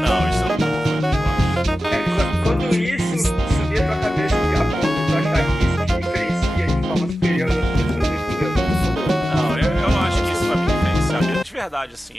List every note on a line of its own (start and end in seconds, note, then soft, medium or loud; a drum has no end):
0.05 0.45 F#2 medium
0.05 0.15 F#3 medium
0.05 0.20 F#3 medium
0.05 0.16 A#3 medium
0.05 0.19 A#3 medium
0.05 0.16 C#4 medium
0.05 0.19 C#4 medium
0.05 0.16 F4 medium
0.05 0.18 F4 medium
0.05 kick medium
0.05 closed hi-hat medium
0.05 shekere medium
0.09 0.46 F#4 loud
0.09 0.46 C#5 medium
0.19 0.30 D#2 medium
0.19 0.43 F3 medium
0.19 muted clean electric guitar stroke soft
0.19 closed hi-hat medium
0.19 shekere soft
0.30 0.44 A#1 medium
0.30 0.69 F#3 medium
0.30 0.69 A#3 medium
0.30 0.70 C#4 medium
0.30 0.70 F4 medium
0.30 muted clean electric guitar stroke soft
0.30 closed hi-hat medium
0.30 shekere medium
0.46 0.54 G#2 medium
0.46 0.57 F#3 medium
0.46 0.57 A#3 medium
0.46 0.57 C#4 medium
0.46 0.58 F4 medium
0.46 0.54 G#4 medium
0.46 0.55 D#5 medium
0.46 muted fingered electric bass stroke soft
0.46 shekere soft
0.58 0.71 A#2 medium
0.58 0.98 A#2 loud
0.58 0.71 D#3 medium
0.58 0.98 A#4 loud
0.58 0.98 F#5 loud
0.58 snare medium
0.58 closed hi-hat medium
0.58 shekere medium
0.72 0.96 D#3 medium
0.72 muted fingered electric bass stroke soft
0.72 snare soft
0.72 closed hi-hat soft
0.72 shekere soft
0.85 1.31 D#3 loud
0.85 1.00 F#3 medium
0.85 0.99 A#3 medium
0.85 0.99 C#4 medium
0.85 0.98 F4 medium
0.85 closed hi-hat medium
0.85 shekere medium
0.99 1.12 F#2 medium
0.99 1.10 D#3 medium
0.99 1.14 C#5 medium
0.99 muted clean electric guitar stroke soft
0.99 shekere soft
1.03 1.15 F#4 loud
1.12 1.35 C#3 medium
1.12 1.53 G#4 loud
1.12 1.53 D#5 medium
1.12 muted clean electric guitar stroke soft
1.12 kick medium
1.12 closed hi-hat medium
1.12 shekere medium
1.16 1.55 G#2 medium
1.26 1.39 A#3 soft
1.26 1.39 C#4 soft
1.26 1.39 F4 medium
1.26 kick medium
1.26 shekere soft
1.38 1.84 F2 medium
1.38 1.61 C3 loud
1.38 1.53 D#3 medium
1.38 1.53 G#3 medium
1.38 1.53 C4 medium
1.38 1.53 F4 medium
1.38 kick medium
1.38 closed hi-hat medium
1.38 shekere medium
1.53 1.59 F2 medium
1.53 1.61 F4 medium
1.53 1.61 C5 medium
1.53 muted clean electric guitar stroke soft
1.53 shekere soft
1.63 1.73 G#3 medium
1.63 1.74 C4 medium
1.63 1.74 D#4 medium
1.63 1.75 F4 medium
1.63 kick medium
1.63 snare soft
1.63 closed hi-hat soft
1.63 shekere medium
1.68 1.73 D#2 medium
1.68 1.74 D#4 medium
1.68 1.74 A#4 medium
1.79 2.56 D#2 medium
1.79 2.56 G#4 medium
1.79 muted clean electric guitar stroke soft
1.79 closed hi-hat medium
1.79 shekere soft
1.84 2.57 D#4 medium
1.91 2.01 G#3 medium
1.91 2.02 C4 medium
1.91 2.01 D#4 medium
1.91 2.02 F4 medium
1.91 muted fingered electric bass stroke soft
1.91 closed hi-hat medium
1.91 shekere medium
2.06 2.17 F3 medium
2.06 muted clean electric guitar stroke soft
2.06 shekere soft
2.17 2.41 D#3 medium
2.17 2.27 G#3 medium
2.17 2.32 G#3 medium
2.17 2.27 C4 medium
2.17 2.32 C4 medium
2.17 2.28 D#4 medium
2.17 2.28 F4 loud
2.17 2.31 F4 medium
2.17 kick medium
2.17 closed hi-hat soft
2.17 shekere medium
2.33 2.43 F2 medium
2.33 muted clean electric guitar stroke medium
2.33 shekere soft
2.44 2.57 C2 medium
2.44 2.68 D#3 medium
2.44 2.81 G#3 loud
2.44 2.82 C4 medium
2.44 2.82 D#4 medium
2.44 2.82 F4 loud
2.44 muted clean electric guitar stroke soft
2.44 closed hi-hat medium
2.44 shekere medium
2.60 2.71 D#3 medium
2.60 2.71 C4 medium
2.60 2.72 F4 medium
2.60 muted clean electric guitar stroke medium
2.60 shekere soft
2.71 2.83 F3 medium
2.71 snare medium
2.71 closed hi-hat medium
2.71 shekere medium
2.85 2.96 F#3 medium
2.85 muted fingered electric bass stroke soft
2.85 shekere soft
2.98 3.12 D#3 medium
2.98 3.44 F3 loud
2.98 3.13 G#3 medium
2.98 3.13 C4 medium
2.98 3.12 F4 medium
2.98 snare soft
2.98 closed hi-hat medium
2.98 shekere medium
3.12 3.35 D#3 medium
3.12 muted clean electric guitar stroke soft
3.12 shekere soft
3.24 3.74 D#2 medium
3.24 3.80 D#4 medium
3.24 3.74 A#4 medium
3.24 muted clean electric guitar stroke soft
3.24 kick medium
3.24 closed hi-hat medium
3.24 shekere medium
3.38 3.49 F3 medium
3.38 3.49 G#3 soft
3.38 3.50 C4 soft
3.38 3.49 F4 medium
3.38 kick medium
3.38 shekere soft
3.50 3.96 D#2 medium
3.50 3.74 C#3 loud
3.50 3.64 F#3 medium
3.50 3.64 A#3 medium
3.50 3.64 C#4 medium
3.50 3.64 F4 medium
3.50 kick medium
3.50 closed hi-hat medium
3.50 shekere medium
3.63 muted clean electric guitar stroke soft
3.63 shekere soft
3.76 4.31 F#2 medium
3.76 4.01 D#3 medium
3.76 3.87 F#3 medium
3.76 3.87 A#3 medium
3.76 3.88 C#4 medium
3.76 3.88 F4 medium
3.76 4.31 F#4 loud
3.76 4.31 C#5 medium
3.76 kick medium
3.76 snare soft
3.76 closed hi-hat medium
3.76 shekere medium
3.91 muted clean electric guitar stroke soft
3.91 shekere soft
4.02 4.13 F#3 medium
4.02 4.14 A#3 medium
4.02 4.14 C#4 medium
4.02 4.14 F4 medium
4.02 muted fingered electric bass stroke soft
4.02 closed hi-hat medium
4.02 shekere medium
4.16 4.28 D#3 medium
4.16 4.41 D#3 medium
4.16 muted clean electric guitar stroke soft
4.16 shekere soft
4.28 4.68 G#2 loud
4.28 4.40 F#3 medium
4.28 4.40 A#3 medium
4.28 4.45 A#3 medium
4.28 4.41 C#4 medium
4.28 4.75 G#4 loud
4.28 4.68 D#5 medium
4.28 muted clean electric guitar stroke medium
4.28 kick medium
4.28 closed hi-hat medium
4.28 shekere medium
4.33 4.45 C#4 medium
4.33 4.45 F4 medium
4.33 4.41 F4 medium
4.43 4.54 D#2 medium
4.43 muted clean electric guitar stroke soft
4.43 closed hi-hat medium
4.43 shekere soft
4.55 4.68 A#1 loud
4.55 4.93 F#3 medium
4.55 4.93 A#3 medium
4.55 4.93 C#4 medium
4.55 4.94 F4 loud
4.55 muted clean electric guitar stroke soft
4.55 closed hi-hat medium
4.55 shekere medium
4.70 4.83 A#2 medium
4.70 4.81 F#3 medium
4.70 4.82 A#3 medium
4.70 4.82 C#4 medium
4.70 4.82 F4 medium
4.70 4.84 A#4 loud
4.70 4.83 F#5 medium
4.70 muted fingered electric bass stroke soft
4.70 shekere soft
4.82 5.22 C#3 loud
4.82 4.95 D#3 medium
4.82 5.21 C#5 loud
4.82 5.21 G#5 loud
4.82 muted clean electric guitar stroke soft
4.82 snare medium
4.82 closed hi-hat medium
4.82 shekere medium
4.96 5.20 D#3 medium
4.96 muted fingered electric bass stroke soft
4.96 snare soft
4.96 closed hi-hat medium
4.96 shekere soft
5.08 5.54 D#3 loud
5.08 5.23 F#3 medium
5.08 5.21 C#4 medium
5.08 5.21 F4 medium
5.08 muted clean electric guitar stroke medium
5.08 snare soft
5.08 closed hi-hat medium
5.08 shekere medium
5.22 5.35 G#2 medium
5.22 5.34 D#3 medium
5.22 5.36 G#4 medium
5.22 5.36 D#5 medium
5.22 muted clean electric guitar stroke soft
5.22 snare soft
5.22 shekere soft
5.34 5.75 A#2 medium
5.34 5.59 C#3 medium
5.34 5.75 A#4 loud
5.34 muted clean electric guitar stroke soft
5.34 kick medium
5.34 closed hi-hat medium
5.34 shekere medium
5.40 5.76 F5 loud
5.48 5.59 A#3 soft
5.48 5.60 C#4 soft
5.48 5.59 F4 medium
5.48 kick medium
5.48 shekere soft
5.60 6.08 F2 medium
5.60 5.85 C3 loud
5.60 5.75 D#3 medium
5.60 5.75 G#3 medium
5.60 5.75 C4 medium
5.60 5.74 F4 medium
5.60 kick medium
5.60 closed hi-hat medium
5.60 shekere medium
5.75 5.82 G#2 medium
5.75 5.83 G#4 medium
5.75 muted clean electric guitar stroke soft
5.75 shekere soft
5.80 5.85 D#5 medium
5.88 5.96 F2 medium
5.88 5.99 G#3 medium
5.88 5.99 C4 medium
5.88 5.99 D#4 medium
5.88 5.96 F4 medium
5.88 5.99 F4 medium
5.88 kick medium
5.88 closed hi-hat soft
5.88 shekere medium
5.93 5.98 C5 medium
6.02 6.79 F2 medium
6.02 6.79 F4 medium
6.02 muted clean electric guitar stroke soft
6.02 snare soft
6.02 closed hi-hat soft
6.02 shekere soft
6.06 6.80 C5 medium
6.15 6.25 G#3 medium
6.15 6.25 C4 medium
6.15 6.25 D#4 medium
6.15 6.26 F4 medium
6.15 muted fingered electric bass stroke soft
6.15 closed hi-hat medium
6.15 shekere medium
6.29 6.40 F3 medium
6.29 muted clean electric guitar stroke soft
6.29 shekere soft
6.42 6.57 D#3 medium
6.42 6.52 G#3 medium
6.42 6.56 G#3 medium
6.42 6.52 C4 medium
6.42 6.56 C4 medium
6.42 6.52 D#4 medium
6.42 6.57 F4 medium
6.42 6.52 F4 medium
6.42 kick medium
6.42 open hi-hat medium
6.42 shekere medium
6.56 6.67 F2 medium
6.56 muted clean electric guitar stroke soft
6.56 shekere soft
6.68 6.80 C2 medium
6.68 6.92 D#3 medium
6.68 7.05 G#3 loud
6.68 7.05 C4 medium
6.68 7.05 D#4 medium
6.68 7.06 F4 loud
6.68 muted clean electric guitar stroke soft
6.68 closed hi-hat medium
6.68 shekere medium
6.82 6.94 D#3 medium
6.82 6.94 G#3 medium
6.82 6.95 C4 medium
6.82 6.94 F4 medium
6.82 muted fingered electric bass stroke soft
6.82 shekere soft
6.95 7.07 F3 medium
6.95 7.08 F3 medium
6.95 muted clean electric guitar stroke soft
6.95 snare medium
6.95 closed hi-hat medium
6.95 shekere medium
7.09 7.20 F#3 medium
7.09 muted fingered electric bass stroke soft
7.09 shekere soft
7.22 7.36 D#3 medium
7.22 7.34 F3 medium
7.22 7.68 F3 loud
7.22 7.36 G#3 medium
7.22 7.36 C4 medium
7.22 7.36 F4 medium
7.22 closed hi-hat medium
7.22 shekere medium
7.36 7.59 C3 medium
7.36 muted clean electric guitar stroke soft
7.36 shekere soft
7.47 7.99 A#2 medium
7.47 7.97 A#4 loud
7.47 7.99 F#5 medium
7.47 muted clean electric guitar stroke soft
7.47 kick medium
7.47 open hi-hat medium
7.47 shekere medium
7.63 7.73 F3 medium
7.63 7.76 G#3 soft
7.63 7.75 C4 soft
7.63 7.75 F4 medium
7.63 kick medium
7.63 shekere soft
7.75 8.21 D#2 medium
7.75 7.98 C#3 medium
7.75 7.90 F#3 medium
7.75 7.89 A#3 medium
7.75 7.88 F4 medium
7.75 muted clean electric guitar stroke medium
7.75 kick loud
7.75 closed hi-hat medium
7.75 low conga medium
7.75 shekere medium
7.89 muted clean electric guitar stroke soft
7.89 high conga loud
7.89 shekere soft
8.00 8.52 G#2 medium
8.00 8.11 F#3 medium
8.00 8.11 A#3 medium
8.00 8.11 C#4 medium
8.00 8.12 F4 medium
8.00 8.58 G#4 medium
8.00 8.52 D#5 medium
8.00 kick medium
8.00 snare soft
8.00 closed hi-hat medium
8.00 shekere medium
8.16 muted clean electric guitar stroke soft
8.16 shekere soft
8.27 8.37 F#3 medium
8.27 8.38 A#3 medium
8.27 8.38 C#4 medium
8.27 8.38 F4 medium
8.27 muted fingered electric bass stroke soft
8.27 snare soft
8.27 closed hi-hat medium
8.27 high conga medium
8.27 shekere medium
8.41 8.52 D#3 medium
8.41 8.65 D#3 medium
8.41 muted clean electric guitar stroke soft
8.41 shekere soft
8.55 8.96 F#2 medium
8.55 8.64 F#3 medium
8.55 8.70 F#3 medium
8.55 8.65 A#3 medium
8.55 8.70 A#3 medium
8.55 8.65 C#4 medium
8.55 8.69 C#4 medium
8.55 8.65 F4 medium
8.55 8.96 F#4 loud
8.55 8.97 C#5 medium
8.55 kick medium
8.55 closed hi-hat soft
8.55 high conga medium
8.55 shekere medium
8.67 8.79 D#2 medium
8.67 8.92 F3 medium
8.67 muted clean electric guitar stroke soft
8.67 closed hi-hat medium
8.67 low conga medium
8.67 shekere soft
8.80 8.92 A#1 medium
8.80 9.18 F#3 medium
8.80 9.18 A#3 medium
8.80 9.19 C#4 medium
8.80 9.19 F4 medium
8.80 muted clean electric guitar stroke soft
8.80 closed hi-hat medium
8.80 shekere medium
8.96 9.08 D#2 medium
8.96 9.09 F#3 medium
8.96 9.09 A#3 medium
8.96 9.09 C#4 medium
8.96 9.08 D#4 medium
8.96 9.08 F4 medium
8.96 9.07 A#4 medium
8.96 shekere soft
9.06 9.46 F#2 medium
9.06 9.19 D#3 medium
9.06 9.46 F#4 loud
9.06 9.46 C#5 medium
9.06 muted clean electric guitar stroke soft
9.06 snare medium
9.06 closed hi-hat medium
9.06 high conga medium
9.06 shekere medium
9.21 9.45 D#3 medium
9.21 muted fingered electric bass stroke soft
9.21 snare soft
9.21 closed hi-hat medium
9.21 shekere soft
9.34 9.80 D#3 loud
9.34 9.49 F#3 medium
9.34 9.48 A#3 medium
9.34 9.49 C#4 medium
9.34 9.48 F4 medium
9.34 closed hi-hat medium
9.34 shekere medium
9.48 9.54 D#2 medium
9.48 9.60 D#3 medium
9.48 9.55 D#4 medium
9.48 9.56 A#4 medium
9.48 muted clean electric guitar stroke soft
9.48 high conga medium
9.48 shekere soft
9.61 10.64 F2 loud
9.61 9.84 C#3 medium
9.61 10.69 F4 loud
9.61 muted clean electric guitar stroke soft
9.61 kick medium
9.61 closed hi-hat medium
9.61 low conga medium
9.61 shekere medium
9.65 10.65 C5 medium
9.76 9.88 A#3 soft
9.76 9.88 C#4 soft
9.76 9.88 F4 medium
9.76 kick medium
9.76 shekere soft
9.87 10.33 F2 medium
9.87 10.10 C3 medium
9.87 10.02 D#3 medium
9.87 10.02 C4 medium
9.87 10.01 F4 medium
9.87 muted clean electric guitar stroke medium
9.87 kick loud
9.87 closed hi-hat medium
9.87 low conga medium
9.87 shekere medium
10.01 muted clean electric guitar stroke soft
10.01 high conga loud
10.01 shekere soft
10.15 10.24 G#3 medium
10.15 10.24 C4 medium
10.15 10.25 D#4 medium
10.15 10.25 F4 medium
10.15 kick medium
10.15 closed hi-hat medium
10.15 shekere medium
10.30 muted clean electric guitar stroke soft
10.30 closed hi-hat medium
10.30 shekere soft
10.40 10.50 G#3 medium
10.40 10.51 C4 medium
10.40 10.51 D#4 medium
10.40 10.51 F4 loud
10.40 muted fingered electric bass stroke soft
10.40 closed hi-hat medium
10.40 shekere medium
10.54 10.66 F3 medium
10.54 muted clean electric guitar stroke soft
10.54 shekere soft
10.66 11.09 G#2 medium
10.66 10.90 D#3 medium
10.66 10.82 D#3 medium
10.66 10.77 G#3 medium
10.66 10.83 G#3 medium
10.66 10.77 C4 medium
10.66 10.83 C4 medium
10.66 10.77 D#4 medium
10.66 10.77 F4 medium
10.66 10.82 F4 medium
10.66 11.08 G#4 loud
10.66 11.09 D#5 medium
10.66 kick medium
10.66 closed hi-hat soft
10.66 high conga medium
10.66 shekere medium
10.82 10.92 F2 medium
10.82 muted clean electric guitar stroke medium
10.82 low conga medium
10.82 shekere soft
10.93 11.06 C2 medium
10.93 11.17 D#3 loud
10.93 11.31 G#3 medium
10.93 11.31 C4 medium
10.93 11.31 D#4 medium
10.93 11.31 F4 loud
10.93 muted clean electric guitar stroke soft
10.93 closed hi-hat medium
10.93 shekere medium
11.08 11.20 A#2 medium
11.08 11.21 D#3 medium
11.08 11.22 G#3 medium
11.08 11.21 A#4 loud
11.08 11.23 F5 medium
11.08 muted clean electric guitar stroke medium
11.08 shekere soft
11.19 11.34 C3 medium
11.19 11.32 F3 medium
11.19 11.34 C5 loud
11.19 11.35 G#5 medium
11.19 muted clean electric guitar stroke soft
11.19 snare medium
11.19 closed hi-hat medium
11.19 high conga loud
11.19 shekere medium
11.34 11.43 C3 loud
11.34 11.43 F#3 medium
11.34 11.43 C5 loud
11.34 11.43 G#5 medium
11.34 muted fingered electric bass stroke soft
11.34 shekere soft